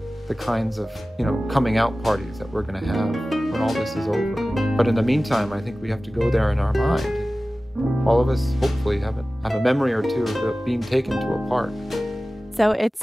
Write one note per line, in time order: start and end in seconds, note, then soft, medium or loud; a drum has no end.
0.00 0.91 G1 medium
0.00 1.22 G3 soft
0.00 1.22 A#3 soft
0.00 1.23 C4 soft
0.00 0.40 D#4 medium
0.00 1.23 D#4 soft
0.00 1.23 G4 medium
0.00 0.57 A#4 soft
0.40 1.06 C5 soft
0.40 snare soft
0.40 hi-hat pedal medium
0.84 1.40 D#5 soft
0.94 1.20 F2 medium
0.94 snare soft
1.21 2.55 A#1 medium
1.21 2.87 F3 soft
1.21 2.83 A#3 soft
1.21 brush sweep soft
1.25 2.88 C4 soft
1.25 2.86 C#4 soft
1.25 2.89 G#4 medium
2.04 snare soft
2.04 hi-hat pedal medium
2.58 2.84 D2 medium
2.81 4.19 D#2 medium
2.81 4.48 E3 soft
2.81 4.47 A#3 soft
2.86 4.51 C#4 soft
2.86 4.52 D#4 soft
2.86 brush sweep soft
2.93 3.14 A#3 medium
2.93 4.54 G4 medium
2.93 3.18 A#4 medium
3.14 3.41 C#4 medium
3.14 3.31 C#5 medium
3.31 3.50 D#4 medium
3.31 3.50 D#5 medium
3.55 3.69 C4 medium
3.55 3.68 C5 medium
3.68 snare soft
3.68 hi-hat pedal medium
3.75 3.96 C#4 medium
3.75 3.99 C#5 medium
3.96 4.23 E3 soft
3.96 4.23 E4 soft
4.13 4.32 G3 medium
4.13 4.31 G4 medium
4.23 4.48 A1 medium
4.37 4.50 A#3 medium
4.37 4.50 A#4 medium
4.46 5.84 G#1 medium
4.46 7.77 G#3 soft
4.46 7.74 A#3 soft
4.46 brush sweep soft
4.52 7.76 C4 soft
4.52 7.81 D#4 soft
4.57 4.89 C4 medium
4.57 4.88 C5 medium
4.57 7.82 G5 medium
5.32 snare soft
5.32 hi-hat pedal medium
5.88 6.13 G1 medium
6.14 6.93 C2 medium
6.14 brush sweep soft
6.21 6.72 C5 medium
6.75 6.98 G4 medium
6.97 7.75 A#1 medium
6.97 snare soft
6.97 hi-hat pedal soft
7.04 7.55 G#4 medium
7.75 9.39 C2 medium
7.75 11.06 A#3 medium
7.75 11.07 C4 soft
7.79 9.98 C#4 medium
7.79 10.00 E4 soft
7.79 brush sweep soft
7.86 10.01 G4 medium
8.62 snare soft
8.62 hi-hat pedal medium
9.43 11.04 G1 medium
9.43 brush sweep soft
9.50 10.01 E5 medium
10.00 11.08 C#4 soft
10.00 11.09 E4 soft
10.00 11.10 G4 soft
10.04 10.27 A#4 medium
10.26 snare soft
10.26 hi-hat pedal soft
10.35 10.66 C5 medium
10.81 snare soft
11.06 12.68 F1 medium
11.06 12.74 G#3 soft
11.06 12.74 C4 soft
11.06 brush sweep soft
11.11 12.74 D#4 soft
11.11 12.74 F4 soft
11.11 11.94 C5 medium
11.17 12.74 G5 medium
11.90 12.74 A#4 medium
11.90 snare soft
11.90 hi-hat pedal soft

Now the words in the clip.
the kinds of, you know, coming out parties that we're going to have when all this is over. But in the meantime, I think we have to go there in our mind. And all of us hopefully have a, have a memory or two of being taken to a park. So it's